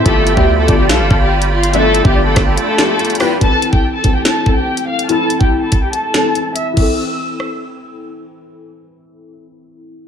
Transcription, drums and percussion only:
0.06 kick loud
0.06 closed hi-hat medium
0.27 closed hi-hat medium
0.37 kick loud
0.68 kick loud
0.68 closed hi-hat medium
0.89 snare loud
0.89 closed hi-hat medium
1.11 kick loud
1.42 closed hi-hat medium
1.63 closed hi-hat medium
1.74 closed hi-hat medium
1.95 closed hi-hat medium
2.05 kick loud
2.36 kick loud
2.36 cross-stick loud
2.36 snare medium
2.36 closed hi-hat medium
2.57 closed hi-hat medium
2.78 snare loud
2.99 closed hi-hat soft
3.05 closed hi-hat soft
3.10 closed hi-hat medium
3.15 closed hi-hat medium
3.20 cross-stick loud
3.20 open hi-hat medium
3.41 kick loud
3.41 closed hi-hat medium
3.62 closed hi-hat medium
3.73 kick loud
4.04 kick loud
4.04 closed hi-hat medium
4.25 snare loud
4.25 closed hi-hat medium
4.46 kick medium
4.77 closed hi-hat medium
4.99 closed hi-hat medium
5.09 closed hi-hat medium
5.30 closed hi-hat medium
5.41 kick loud
5.72 kick medium
5.72 closed hi-hat medium
5.93 closed hi-hat medium
6.14 snare loud
6.35 closed hi-hat medium
6.56 closed hi-hat medium
6.77 kick loud
6.77 crash medium
7.40 cross-stick medium

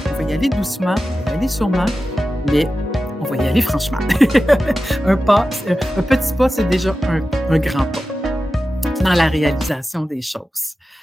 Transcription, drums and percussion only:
0.06 kick loud
0.52 kick loud
0.97 kick loud
0.97 snare loud
1.27 kick medium
1.87 cross-stick medium
1.87 snare loud
2.18 kick medium
2.48 kick loud
2.94 kick loud
3.69 kick medium
4.15 kick loud
4.30 cross-stick medium
4.60 kick loud
4.76 snare medium
4.90 kick loud
5.37 kick loud
5.51 snare medium
5.81 kick loud
5.81 snare loud
6.12 kick medium
6.72 cross-stick medium
6.72 snare loud
7.02 kick medium
7.33 kick loud
7.79 kick loud
7.94 snare medium
8.54 kick medium
9.00 kick loud
9.14 cross-stick medium
9.61 snare loud

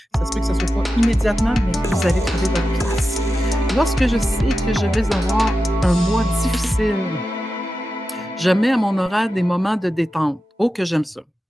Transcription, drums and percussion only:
0.14 kick loud
0.32 closed hi-hat medium
0.60 struck metal medium
0.68 closed hi-hat medium
0.85 snare loud
1.03 closed hi-hat medium
1.03 struck metal medium
1.13 kick loud
1.13 closed hi-hat soft
1.38 kick medium
1.38 closed hi-hat medium
1.56 kick loud
1.56 struck metal soft
1.74 closed hi-hat medium
1.74 tambourine soft
2.02 struck metal medium
2.09 kick loud
2.09 closed hi-hat medium
2.27 snare loud
2.38 tambourine medium
2.45 closed hi-hat medium
2.55 snare soft
2.55 closed hi-hat soft
2.55 struck metal medium
2.81 closed hi-hat medium
2.98 kick loud
2.98 struck metal medium
3.16 closed hi-hat medium
3.52 closed hi-hat medium
3.69 snare loud
3.87 closed hi-hat medium
3.97 kick loud
3.97 closed hi-hat soft
3.97 struck metal medium
4.22 kick medium
4.22 closed hi-hat medium
4.40 kick loud
4.51 struck metal soft
4.58 closed hi-hat medium
4.58 tambourine soft
4.94 kick loud
4.94 closed hi-hat medium
4.94 struck metal medium
5.11 snare loud
5.22 tambourine medium
5.29 closed hi-hat medium
5.40 snare soft
5.40 closed hi-hat soft
5.47 struck metal soft
5.65 closed hi-hat medium
5.82 kick loud
5.82 crash medium
6.54 snare medium
6.64 snare medium
6.71 kick medium

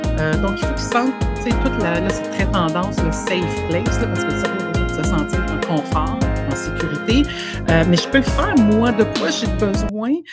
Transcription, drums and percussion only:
0.04 kick medium
0.04 closed hi-hat medium
0.18 closed hi-hat medium
0.33 kick medium
0.33 closed hi-hat medium
0.48 closed hi-hat soft
0.62 kick medium
0.62 closed hi-hat medium
0.77 closed hi-hat medium
0.92 cross-stick loud
0.92 closed hi-hat medium
1.06 closed hi-hat soft
1.21 kick medium
1.21 closed hi-hat medium
1.36 closed hi-hat soft
1.51 kick loud
1.51 closed hi-hat medium
1.66 closed hi-hat soft
1.80 closed hi-hat medium
1.95 closed hi-hat soft
2.10 cross-stick loud
2.10 closed hi-hat medium
2.24 closed hi-hat soft
2.39 kick medium
2.39 closed hi-hat medium
2.54 closed hi-hat medium
2.69 closed hi-hat medium
2.83 closed hi-hat soft
2.98 kick medium
2.98 closed hi-hat medium
3.13 closed hi-hat medium
3.27 cross-stick loud
3.27 closed hi-hat medium
3.42 closed hi-hat soft
3.57 closed hi-hat medium
3.71 closed hi-hat soft
3.86 kick loud
3.86 closed hi-hat loud
4.01 closed hi-hat soft
4.15 closed hi-hat medium
4.30 closed hi-hat soft
4.45 cross-stick loud
4.45 closed hi-hat medium
4.60 closed hi-hat soft
4.74 kick medium
4.74 closed hi-hat medium
4.89 closed hi-hat medium
5.04 kick medium
5.04 closed hi-hat medium
5.18 closed hi-hat soft
5.33 kick medium
5.33 closed hi-hat medium
5.48 closed hi-hat medium
5.62 cross-stick loud
5.62 closed hi-hat medium
5.77 closed hi-hat soft
5.92 kick medium
5.92 closed hi-hat medium
6.07 closed hi-hat soft
6.21 kick loud
6.21 closed hi-hat loud
6.36 closed hi-hat soft
6.51 closed hi-hat medium
6.66 closed hi-hat soft
6.80 cross-stick loud
6.80 closed hi-hat medium
6.95 closed hi-hat soft
7.10 kick medium
7.10 closed hi-hat medium
7.24 closed hi-hat medium
7.39 closed hi-hat medium
7.54 closed hi-hat soft
7.68 kick medium
7.68 closed hi-hat medium
7.83 closed hi-hat medium
7.98 cross-stick loud
7.98 closed hi-hat medium
8.13 closed hi-hat soft
8.27 kick loud
8.27 open hi-hat medium
8.42 closed hi-hat soft
8.57 closed hi-hat loud
8.72 closed hi-hat soft
8.86 closed hi-hat medium
9.01 closed hi-hat soft
9.15 snare loud
9.15 closed hi-hat medium
9.30 closed hi-hat medium
9.45 kick medium
9.45 closed hi-hat medium
9.59 closed hi-hat medium
9.74 kick medium
9.74 closed hi-hat medium

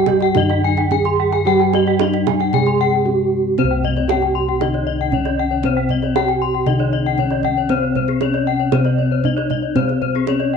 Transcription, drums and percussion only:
0.06 kendang high soft
0.06 kendang low soft
0.20 kendang slap soft
0.35 kendang high soft
0.35 kendang low soft
0.50 kendang slap soft
0.77 kendang slap soft
0.91 kendang low soft
1.05 kendang slap soft
1.32 kendang slap soft
1.59 kendang slap soft
1.73 kendang high soft
1.87 kendang slap soft
1.99 kendang high soft
2.13 kendang slap soft
2.27 kendang high soft
2.27 kendang low soft
2.40 kendang slap soft
2.53 kendang low soft
2.66 kendang slap soft
3.58 kendang low soft
3.84 kendang low soft
3.96 kendang slap soft
4.09 kendang high soft
4.22 kendang slap soft
4.61 kendang high soft
4.74 kendang slap soft
5.12 kendang low soft
5.25 kendang slap soft
5.63 kendang low soft
5.89 kendang low soft
6.02 kendang slap soft
6.16 kendang high soft
6.29 kendang slap soft
6.66 kendang high soft
6.79 kendang slap soft
7.18 kendang low soft
7.30 kendang slap soft
7.43 kendang low soft
7.69 kendang low soft
7.95 kendang low soft
8.08 kendang slap soft
8.21 kendang high soft
8.34 kendang slap soft
8.72 kendang high soft
8.85 kendang slap soft
9.24 kendang low soft
9.38 kendang slap soft
9.50 kendang low soft
9.76 kendang low soft
9.89 kendang slap soft
10.02 kendang low soft
10.15 kendang slap soft
10.27 kendang high soft
10.40 kendang slap soft

